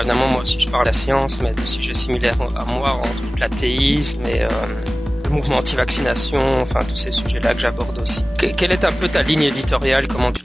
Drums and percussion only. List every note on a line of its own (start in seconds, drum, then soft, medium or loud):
0.04 snare medium
0.04 shaker soft
0.12 snare loud
0.12 closed hi-hat medium
0.23 shaker medium
0.31 snare medium
0.31 closed hi-hat soft
0.49 closed hi-hat medium
0.67 snare medium
0.67 closed hi-hat medium
0.85 kick loud
0.85 closed hi-hat medium
0.95 snare medium
1.03 closed hi-hat medium
1.22 closed hi-hat medium
1.32 snare medium
1.32 shaker medium
1.40 kick loud
1.40 closed hi-hat medium
1.58 snare loud
1.58 snare medium
1.58 closed hi-hat medium
1.77 closed hi-hat soft
1.77 shaker medium
1.95 snare medium
1.95 closed hi-hat medium
2.05 shaker soft
2.13 kick medium
2.13 closed hi-hat medium
2.24 snare medium
2.32 kick loud
2.32 closed hi-hat medium
2.50 closed hi-hat medium
2.60 snare medium
2.68 closed hi-hat medium
2.78 shaker medium
2.86 snare medium
2.86 closed hi-hat soft
2.90 closed hi-hat soft
2.92 closed hi-hat soft
2.97 shaker soft
3.05 snare loud
3.05 closed hi-hat medium
3.15 shaker medium
3.23 snare soft
3.23 closed hi-hat soft
3.34 kick medium
3.41 closed hi-hat medium
3.52 snare medium
3.60 closed hi-hat medium
3.78 kick loud
3.78 closed hi-hat medium
3.96 snare medium
3.96 closed hi-hat soft
3.99 closed hi-hat soft
4.01 closed hi-hat soft
4.04 closed hi-hat medium
4.14 closed hi-hat medium
4.25 snare medium
4.25 shaker medium
4.33 kick loud
4.33 closed hi-hat medium
4.51 snare loud
4.51 closed hi-hat medium
4.61 snare medium
4.69 closed hi-hat soft
4.69 shaker medium
4.88 snare medium
4.88 closed hi-hat medium
4.98 shaker soft
5.06 kick medium
5.06 closed hi-hat medium
5.25 kick loud
5.25 snare medium
5.25 closed hi-hat medium
5.43 closed hi-hat medium
5.53 snare medium
5.61 closed hi-hat medium
5.71 shaker medium
5.79 closed hi-hat medium
5.90 snare medium
5.90 shaker soft
5.97 snare loud
5.97 closed hi-hat medium
6.08 shaker medium
6.16 snare medium
6.16 closed hi-hat soft
6.34 closed hi-hat medium
6.52 snare medium
6.52 closed hi-hat medium
6.71 kick loud
6.71 closed hi-hat medium
6.81 snare medium
6.89 closed hi-hat medium
7.07 closed hi-hat medium
7.18 snare medium
7.18 shaker medium
7.25 kick loud
7.25 closed hi-hat medium
7.44 snare loud
7.44 snare medium
7.44 closed hi-hat medium
7.62 closed hi-hat soft
7.62 shaker medium
7.80 snare medium
7.80 closed hi-hat medium
7.91 shaker soft
7.99 kick medium
7.99 closed hi-hat medium
8.09 snare medium
8.17 kick loud
8.17 closed hi-hat medium
8.35 closed hi-hat medium
8.46 snare medium
8.54 closed hi-hat medium
8.64 shaker medium
8.72 snare medium
8.72 closed hi-hat medium
8.82 shaker soft
8.90 snare medium
8.90 closed hi-hat medium
9.00 snare medium
9.00 shaker medium
9.08 closed hi-hat soft
9.14 snare medium
9.19 kick medium
9.19 shaker soft
9.26 snare medium
9.26 closed hi-hat medium
9.39 snare loud
9.45 closed hi-hat medium
9.51 snare loud
9.63 kick loud
9.63 closed hi-hat medium
9.82 snare medium
9.82 closed hi-hat medium
10.00 closed hi-hat medium
10.10 snare medium
10.10 shaker medium
10.18 kick loud
10.18 closed hi-hat medium